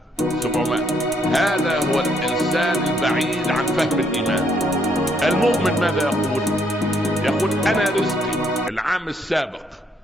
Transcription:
0.18 B2 D#3 F#3 B3 D#4 F#4 B4 F#5, closed hi-hat
0.30 closed hi-hat
0.42 closed hi-hat
0.53 D#3 F#3 B3 D#4 F#4 D#5, closed hi-hat
0.65 closed hi-hat
0.77 closed hi-hat
0.88 D#3 F#3 B3 D#4 F#4 D#5, closed hi-hat
1.00 closed hi-hat
1.12 closed hi-hat
1.23 D#3 F#3 B3 D#4 F#4 D#5, closed hi-hat
1.35 closed hi-hat
1.47 closed hi-hat
1.58 D#3 F#3 B3 D#4, closed hi-hat
1.70 D#4 F#4 C#5, closed hi-hat
1.81 D#3 F#3 B3 D#4, closed hi-hat
1.93 closed hi-hat
2.04 D#3 F#3 B3 D#4 F#4 B4, closed hi-hat
2.17 closed hi-hat
2.28 closed hi-hat
2.39 D#3 F#3 B3 D#4 F#4 D#5, closed hi-hat
2.51 closed hi-hat
2.63 closed hi-hat
2.74 D#3 F#3 B3 D#4 F#4 D#5, closed hi-hat
2.86 closed hi-hat
2.98 closed hi-hat
3.09 D#3 F#3 B3 D#4 F#4 D#5, closed hi-hat
3.21 closed hi-hat
3.33 closed hi-hat
3.44 D#3 F#3 B3 D#4, closed hi-hat
3.56 D#4 F#4 C#5, closed hi-hat
3.67 D#3 F#3 B3 D#4, closed hi-hat
3.79 closed hi-hat
3.90 F#2 D#3 F#3 A#3 C#4 D#4 F#4 G#4 A#4 C#5 D#5, closed hi-hat
4.03 closed hi-hat
4.14 closed hi-hat
4.25 D#3 F#3 A#3 C#4 D#4 F#4 F#5, closed hi-hat
4.37 closed hi-hat
4.49 closed hi-hat
4.60 D#3 F#3 A#3 C#4 D#4 F#4 F#5, closed hi-hat
4.72 closed hi-hat
4.84 closed hi-hat
4.95 D#3 F#3 A#3 C#4 D#4 F#4 F#5, closed hi-hat
5.07 closed hi-hat
5.19 closed hi-hat
5.30 D#3 F#3 A#3 C#4, closed hi-hat
5.42 A#3 C#4 D#4 F#4 D#5, closed hi-hat
5.53 G#2 D#3 F#3 A#3 C#4, closed hi-hat
5.66 closed hi-hat
5.76 G#2 D#3 G#3 B3 D#4 G#4 B4, closed hi-hat
5.89 closed hi-hat
6.00 closed hi-hat
6.11 G#2 D#3 G#3 B3 D#4 G#4 D#5, closed hi-hat
6.24 closed hi-hat
6.35 closed hi-hat
6.46 G#2 D#3 G#3 B3 D#4 G#4 D#5, closed hi-hat
6.58 closed hi-hat
6.70 closed hi-hat
6.81 G#2 D#3 G#3 B3 D#4 G#4 D#5, closed hi-hat
6.93 closed hi-hat
7.04 G#2 D#3 G#3 B3 D#4, closed hi-hat
7.16 closed hi-hat
7.27 G#2 D#3 G#3 B3 D#4 G#4 C#5, closed hi-hat
7.40 closed hi-hat
7.51 closed hi-hat
7.62 B2 D#3 F#3 B3 D#4 F#4 B4 F#5, closed hi-hat
7.75 closed hi-hat
7.86 closed hi-hat
7.97 D#3 F#3 B3 D#4 F#4 D#5, closed hi-hat
8.10 closed hi-hat
8.21 closed hi-hat
8.32 D#3 F#3 B3 D#4 F#4 D#5, closed hi-hat
8.44 closed hi-hat
8.56 closed hi-hat

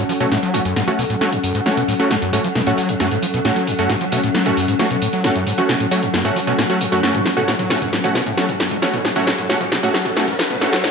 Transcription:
Already playing: F#3 C#4 A4 F#5
0.09 F3, open hi-hat
0.20 B2 A3 C#4 F#4, closed hi-hat
0.32 A2, snare, closed hi-hat
0.43 F#3, closed hi-hat
0.54 F#2 A3 C#4 F#4, open hi-hat
0.65 F#2, closed hi-hat
0.76 G#2, snare, closed hi-hat
0.88 F3 A3 C#4 F#4, closed hi-hat
0.99 B2, open hi-hat
1.10 A2, closed hi-hat
1.21 F#3 A3 C#4 F#4, snare, closed hi-hat
1.33 F#2, closed hi-hat
1.44 F#2, open hi-hat
1.55 G#2, closed hi-hat
1.66 F3 A3 C#4 F#4, snare, closed hi-hat
1.77 B2, closed hi-hat
1.88 A2, open hi-hat
2.00 F#3 A3 C#4 F#4, closed hi-hat
2.11 F#2, snare, closed hi-hat
2.22 F#2, closed hi-hat
2.33 G#2 A3 C#4 F#4, open hi-hat
2.44 F3, closed hi-hat
2.55 B2, snare, closed hi-hat
2.67 A2 A3 C#4 F#4, closed hi-hat
2.78 F#3, open hi-hat
2.89 F#2, closed hi-hat
3.00 F#2 A3 C#4 F#4, snare, closed hi-hat
3.11 G#2, closed hi-hat
3.23 F3, open hi-hat
3.34 B2, closed hi-hat
3.45 A2 A3 C#4 F#4, snare, closed hi-hat
3.56 F#3, closed hi-hat
3.67 F#2, open hi-hat
3.79 F#2 A3 C#4 F#4, closed hi-hat
3.90 G#2, snare, closed hi-hat
4.01 F3, closed hi-hat
4.12 B2 A3 C#4 F#4, open hi-hat
4.23 A2, closed hi-hat
4.35 F#3, snare, closed hi-hat
4.46 F#2 A3 C#4 F#4, closed hi-hat
4.57 F#2, open hi-hat
4.68 G#2, closed hi-hat
4.79 F3 A3 C#4 F#4, snare, closed hi-hat
4.91 B2, closed hi-hat
5.02 A2, open hi-hat
5.13 F#3, closed hi-hat
5.24 F#2 A3 C#4 F#4, snare, closed hi-hat
5.35 F#2, closed hi-hat
5.47 G#2, open hi-hat
5.58 F3 A3 C#4 F#4, closed hi-hat
5.69 B2, snare, closed hi-hat
5.80 A2, closed hi-hat
5.91 F#3 A3 C#4 F#4, open hi-hat
6.03 F#2, closed hi-hat
6.14 F#2, snare, closed hi-hat
6.25 G#2 A3 C#4 F#4, closed hi-hat
6.36 F3, open hi-hat
6.47 B2 A3 C#4 F#4, closed hi-hat
6.58 A2, snare, closed hi-hat
6.70 F#3 A3 C#4 F#4, closed hi-hat
6.81 F#2, open hi-hat
6.92 F#2 A3 C#4 F#4, closed hi-hat
7.03 F#2 A3 C#4 F#4, snare, closed hi-hat, riser
7.14 G#2, closed hi-hat, mid tom
7.26 F3, snare, open hi-hat
7.37 B2 A3 C#4 F#4, closed hi-hat, mid tom
7.48 A2, snare, closed hi-hat
7.59 F#3, closed hi-hat, mid tom
7.70 F#2 A3 C#4 F#4, snare, open hi-hat
7.82 F#2, closed hi-hat, mid tom
7.93 G#2, snare, closed hi-hat
8.04 F3 A3 C#4 F#4, closed hi-hat, mid tom
8.15 B2, snare, open hi-hat
8.26 A2, closed hi-hat, mid tom
8.37 F#3 A3 C#4 F#4, snare, closed hi-hat
8.49 F#2, closed hi-hat, mid tom
8.60 F#2, snare, open hi-hat
8.71 G#2, closed hi-hat, mid tom
8.82 F3 A3 C#4 F#4, snare, closed hi-hat
8.94 B2, closed hi-hat, mid tom
9.05 A2, snare, open hi-hat
9.16 F#3 A3 C#4 F#4, closed hi-hat, mid tom
9.27 F#2, snare, closed hi-hat
9.38 F#2, closed hi-hat, mid tom
9.49 G#2 A3 C#4 F#4, snare, open hi-hat
9.61 F3, closed hi-hat, mid tom
9.72 B2, snare, closed hi-hat
9.83 A2 A3 C#4 F#4, closed hi-hat, mid tom
9.94 F#3, snare, open hi-hat
10.06 F#2, closed hi-hat, mid tom
10.17 F#2 A3 C#4 F#4, snare, closed hi-hat
10.28 G#2, closed hi-hat, mid tom
10.39 F3, snare, open hi-hat
10.50 B2, closed hi-hat, mid tom
10.61 A2 A3 C#4 F#4, snare, closed hi-hat
10.73 F#3, snare, closed hi-hat, mid tom
10.84 F#2, snare, open hi-hat

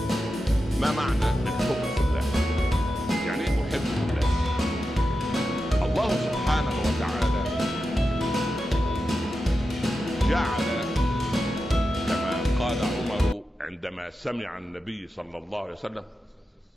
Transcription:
Already playing: A1 B4
0.09 A2 E3 F#3 A3 C#4 E4, snare, closed hi-hat
0.32 A2 F#3 A3 C#4 E4, closed hi-hat
0.46 G#1 A2 E3 F#3 A3 C#4 E4, kick, closed hi-hat
0.69 A2 F#3 A3 C#4 E4, closed hi-hat
0.83 A1 A2 E3 G3 A3 C#4 E4, snare, closed hi-hat
1.07 A2 G3 A3 C#4 E4, kick, closed hi-hat
1.21 B1 B2 D#3 F#3 A3 B3 F#4 A4, kick, closed hi-hat
1.44 B2 F#3 A3 B3 F#4 B4, closed hi-hat
1.58 B1 B2 D#3 G#3 A3 B3 F#4 D#5, snare, closed hi-hat
1.82 B2 G#3 A3 B3 F#4 C#5, closed hi-hat
1.96 C#2 B2 D#3 G#3 A3 B3 F#4 B4, kick, closed hi-hat
2.20 B2 G#3 A3 B3 F#4, snare, closed hi-hat
2.33 D#2 B2 D#3 A3 B3 F#4 C#5, snare, closed hi-hat
2.57 B2 A3 B3 F#4 C#5, kick, closed hi-hat
2.71 E2 B2 E3 G#3 B3 E4 B4, kick, snare, closed hi-hat
2.95 E2 B2 E3 G#3 B3 E4, closed hi-hat
3.08 E2 B2 C#3 E3 G#3 B3 E4 G#4, snare, closed hi-hat
3.33 E2 C#3 E3 G#3 B3 E4, closed hi-hat
3.46 B1 E2 C#3 E3 G#3 B3 E4, kick, closed hi-hat
3.70 E2 C#3 E3 G#3 B3 E4, snare, closed hi-hat
3.84 E2 B2 D3 E3 G#3 B3 E4, snare
3.96 mid tom
4.07 E2 D3 E3 G#3 B3 E4, floor tom
4.21 E2 B2 E3 G#3 B3 E4 B4, kick, crash
4.45 E2 B2 E3 G#3 B3 E4 B4, ride
4.58 E2 B2 C#3 E3 G#3 B3 E4 C#5, snare, ride
4.83 E2 B2 E3 G#3 B3 E4, ride
4.96 B1 E2 B2 E3 G#3 B3 E4 B4, kick, ride
5.20 E2 B2 E3 G#3 B3 E4, ride
5.34 E2 B2 C#3 E3 G#3 B3 E4 C#5, snare, ride
5.58 E2 B2 E3 G#3 B3 E4, ride
5.71 B1 B2 D#3 F#3 A3 B3 F#4 D#5, kick, ride
5.95 B2 F#3 A3 B3 F#4, ride
6.09 B1 B2 D#3 G#3 A3 B3 F#4 D#5, snare, ride
6.32 B2 F#3 A3 B3 F#4 B4, ride
6.46 C#2 B2 D#3 F#3 A3 B3 F#4, kick, ride
6.70 B2 F#3 A3 B3 F#4, ride
6.84 D#2 B2 D#3 G#3 A3 B3 F#4, snare, ride
7.08 B2 F#3 A3 B3 F#4, snare, ride
7.21 E2 B2 E3 G#3 B3 E4 B4, kick, ride
7.45 E2 B2 E3 G#3 B3 E4 E5, ride
7.59 E2 B2 C#3 E3 G#3 B3 E4, snare, ride
7.82 E2 B2 E3 G#3 B3 E4, ride
7.95 B1 E2 B2 E3 G#3 B3 E4 E5, kick, ride
8.19 E2 B2 E3 G#3 B3 E4 B4, snare, ride
8.33 E2 B2 C#3 E3 G#3 B3 E4 B4, snare, ride
8.57 E2 B2 E3 G#3 B3 E4 C#5, ride
8.70 E2 B2 E3 G#3 B3 E4 B4, kick, ride
8.94 E2 B2 E3 G#3 B3 E4, ride
9.07 E2 B2 C#3 E3 G#3 B3 E4, snare, ride
9.31 E2 B2 E3 G#3 B3 E4, ride
9.44 B1 E2 B2 E3 G#3 B3 E4, kick, snare, ride
9.69 E2 B2 E3 G#3 B3 E4, ride
9.82 E2 B2 C#3 E3 G#3 B3 E4, snare, ride
10.06 E2 B2 E3 G#3 B3 E4, snare, ride
10.20 E2 B2 E3 G#3 B3 E4 B4, kick, ride
10.44 E2 B2 E3 G#3 B3 E4 B4, snare, ride
10.58 E2 B2 C#3 E3 G#3 B3 E4 C#5, snare, ride
10.81 E2 B2 E3 G#3 B3 E4, ride
10.95 B1 E2 B2 E3 G#3 B3 E4 B4, kick, ride
11.19 E2 B2 E3 G#3 B3 E4, ride
11.32 E2 B2 C#3 E3 G#3 B3 E4 C#5, snare, ride
11.56 E2 B2 E3 G#3 B3 E4, ride
11.70 E2 B2 E3 G#3 B3 E4 E5, kick, ride
11.93 E2 B2 E3 G#3 B3 E4, snare, ride
12.07 E2 B2 C#3 E3 G#3 B3 E4 E5, snare, ride
12.31 E2 B2 E3 G#3 B3 E4 B4, ride
12.44 B1 E2 B2 E3 G#3 B3 E4, kick, snare, ride
12.69 E2 B2 E3 G#3 B3 E4, ride
12.82 E2 B2 C#3 E3 G#3 B3 E4, snare, ride
13.06 E2 B2 E3 G#3 B3 E4, ride
13.20 E2 B2 E3 G#3 B3 E4 B4, kick, ride

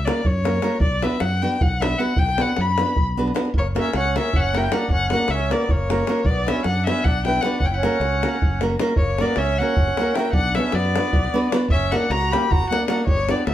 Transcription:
0.05 A#3 C#4 F#4 A#4 D5, davul high
0.25 F#2 C#5, davul low
0.44 A#3 C#4 F#4 A#4, davul high
0.62 A#3 C#4 F#4 A#4, davul high
0.80 B1 D5, davul low
1.02 B3 D4 F#4 B4 E5, davul high
1.20 F#2 F#5, davul high
1.42 B3 D4 F#4 B4 G5
1.61 B1 F#5, davul low
1.80 B3 D4 F#4 B4 E5, davul high
1.99 B3 D4 F#4 B4 F#5
2.16 B1 G5, davul low
2.28 davul high
2.38 B3 D4 F#4 B4 F#5, davul high
2.48 davul high
2.57 F#2, davul high
2.61 B5
2.78 B3 D4 F#4 B4, davul high
2.88 davul high
2.96 B1, davul low
3.17 B3 D4 F#4 B4
3.28 davul high
3.34 B3 D4 F#4 B4, davul high
3.45 davul high
3.54 F#1 A#3, davul low
3.58 C#5
3.75 A#3 C#4 F#4 A#4, davul high
3.80 C#4 E5
3.93 C#2 C#4 F#5, davul high
4.16 A#3 C#4 F#4 A#4 E5, davul high
4.33 F#1 C#4 F#5, davul low
4.53 A#3 C#4 E4 F#4 A#4, davul high
4.57 G5
4.72 A#3 C#4 D4 F#4 A#4 F#5, davul high
4.88 F#1 C#4 F#5, davul low
5.10 A#3 C#4 F#4 A#4 F#5, davul high
5.15 D4
5.28 C#2 E5, davul high
5.33 C#4
5.50 A#3 B3 C#4 F#4 A#4 D5, davul high
5.68 F#1 A#3 C#5, davul low
5.90 A#3 C#4 F#4 A#4, davul high
6.07 A#3 C#4 F#4 A#4, davul high
6.24 B1 B3 D5, davul low
6.46 B3 C#4 D4 F#4 B4 E5, davul high
6.64 F#2 D4 F#5, davul high
6.86 B3 C#4 D4 F#4 B4 E5, davul high
7.04 B1 D4 F#5, davul low
7.25 B3 D4 E4 F#4 B4 G5, davul high
7.41 B3 D4 F#4 F#5, davul high
7.46 B4
7.60 F#1 C#4 F#5, davul low
7.66 G5
7.70 E4 F#5
7.77 C#4
7.83 A#3 C#4 F#4 A#4, davul high
7.93 davul high
8.00 C#2, davul high
8.12 davul high
8.22 A#3 C#4 F#4 A#4, davul high
8.33 davul high
8.42 F#1, davul low
8.61 A#3 C#4 F#4 A#4, davul high
8.70 davul high
8.79 A#3 C#4 F#4 A#4, davul high
8.96 F#1 A#3 C#5, davul low
9.18 A#3 B3 C#4 F#4 A#4 D5, davul high
9.36 C#2 C#4 E5, davul high
9.58 A#3 C#4 F#4 A#4 F#5
9.76 F#1, davul low
9.87 davul high
9.97 A#3 C#4 F#4, davul high
10.01 A#4
10.13 A#3 E4 G5, davul high
10.18 C#4 F#4 A#4
10.25 davul high
10.33 B1 D4 F#5, davul low
10.55 B3 C#4 D4 F#4 B4 E5, davul high
10.72 F#2 B3 D5, davul high
10.85 davul high
10.96 B3 D4 F#4 B4, davul high
11.13 B1, davul low
11.24 davul high
11.34 B3 D4 F#4 B4
11.52 B3 D4 F#4 B4, davul high
11.61 davul high
11.68 F#1 C#4 E5, davul low
11.92 A#3 C#4 D4 F#4 A#4 F#5, davul high
12.10 C#2 F#4 A#5, davul high
12.22 davul high
12.31 A#3 C#4 F#4 G4 A#4 B5, davul high
12.50 F#1 F#4 A#5, davul low
12.63 davul high
12.70 A#3 C#4 D4 F#4 A#4 F#5, davul high
12.87 A#3 C#4 D4 F#4 A#4 F#5, davul high
12.98 davul high
13.06 G1 G3 C#5, davul low
13.17 davul high
13.29 B3 D4 G4 B4 D5, davul high
13.38 davul high
13.47 D2 B3 E5, davul high

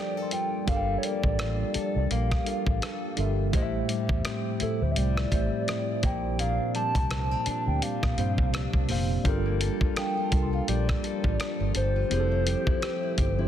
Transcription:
Already playing: F3 G3 A#3 D4 F4 G4 A4 A#4 C5 D5 G5
0.17 A4
0.22 C6
0.31 F4 G5, closed hi-hat
0.66 G1 G3 D4 A4 A#4 F5, kick, closed hi-hat
0.70 F5
0.76 G5
0.98 C#5
1.03 A#3 D5, closed hi-hat
1.24 A1, kick
1.39 F4, cross-stick, closed hi-hat
1.74 A4, muted fingered electric bass stroke, closed hi-hat
1.96 C2 D5
2.11 A#1 A#3 F5, closed hi-hat
2.32 kick, cross-stick
2.44 G3 D4 F4 A4 A#4, closed hi-hat
2.49 F5
2.67 A1, kick
2.82 A4, cross-stick, closed hi-hat
3.16 G1 G3 D4 F4 A4 A#4, closed hi-hat
3.20 E5
3.52 A1 A2 F3 A3 C4 E4 G4 C5, kick, closed hi-hat
3.56 D#5
3.62 E5
3.89 G3, closed hi-hat
4.09 E2, kick
4.25 C4, cross-stick, closed hi-hat
4.59 A2 A3 E4 G4 A4 C5, muted fingered electric bass stroke, closed hi-hat
4.63 E5
4.82 D2 C5
4.91 E5
4.96 C2 G3 D5, closed hi-hat
5.17 cross-stick
5.30 A1 A2 A3 C4 G4 C5, kick, closed hi-hat
5.35 E5
5.68 E4, cross-stick, closed hi-hat
6.02 A#1 A#2 A#3 D4 G4 C5 G5, kick, closed hi-hat
6.06 D5
6.39 A#2 D4 F5, closed hi-hat
6.75 G3 A5, closed hi-hat
6.95 C2, kick, closed hi-hat
7.11 A#3, cross-stick, closed hi-hat
7.31 C4
7.46 D4 A5, muted fingered electric bass stroke, closed hi-hat
7.67 D2 G5
7.82 G3 F5, closed hi-hat
8.03 A#2, kick, cross-stick
8.16 G2 A#2 A#3 C4 G4 C5, closed hi-hat
8.21 F5
8.38 C2, kick
8.53 D4, cross-stick, closed hi-hat
8.73 C2, kick
8.88 F1 A#2 A#3 C4 G4 C5, open hi-hat
8.92 F5
9.23 G1 F3 G3 A#3 D4 F4 G4 A4, kick, closed hi-hat
9.28 A#4
9.46 A#3
9.61 A4, closed hi-hat
9.80 G3 D4 F4 A4, muted fingered electric bass stroke, kick
9.84 A#4
9.96 A4 F5 G5, cross-stick, closed hi-hat
10.17 F4
10.23 A5
10.30 C2 G3 D4 F4 A4, kick, closed hi-hat
10.35 A#4
10.42 C6
10.53 F4 F5
10.68 A#1 G3 D5, closed hi-hat
10.89 A#3, kick, cross-stick
11.04 A4, closed hi-hat
11.24 A1 F4, kick
11.40 A4, cross-stick, closed hi-hat
11.60 G1 F4
11.75 G1 A4 C5, closed hi-hat
11.96 F4
12.09 F1 C3 F3 A3 C4 E4 G4, closed hi-hat
12.13 G#4
12.20 A4
12.32 A3
12.47 G4, closed hi-hat
12.67 E4, muted fingered electric bass stroke, kick
12.82 G4, cross-stick, closed hi-hat
13.03 E4
13.18 G1 G4, kick, closed hi-hat
13.37 F3 C4 E4 G4
13.41 C5

